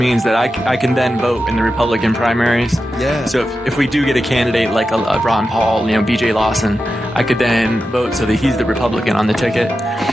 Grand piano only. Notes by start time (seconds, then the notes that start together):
0.24 A3 E4 G4
0.40 A3 E4 G4
0.87 A#3 F4 A4
1.50 D4 E4 A#4
1.66 D4 E4 A#4
2.13 A3 E4 G4
2.77 A3 E4 G4
2.93 A3 E4 G4
3.40 A#3 F4 A4
4.03 A#3 D4 E4 A4
4.19 A#3 D4 E4 A4
4.65 A3 E4 G4
5.13 A3 E4 G4
5.52 A3 E4 G4
5.91 A3 D#4 G4
6.38 A3 D#4 G4
6.78 A3 D#4 G4
7.17 C4 D4 G4
7.64 C4 D4 G4
8.04 C4 D4 F4
8.43 B3 D#4 E4
8.91 B3 D#4 F#4
9.30 A#3 E4 G#4
9.69 A#3 C4 G4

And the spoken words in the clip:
means that I, I can then vote in the Republican primaries. Yeah. So if, if we do get a candidate like a, a Ron Paul, you know, BJ Lawson, I could then vote so that he's the Republican on the ticket.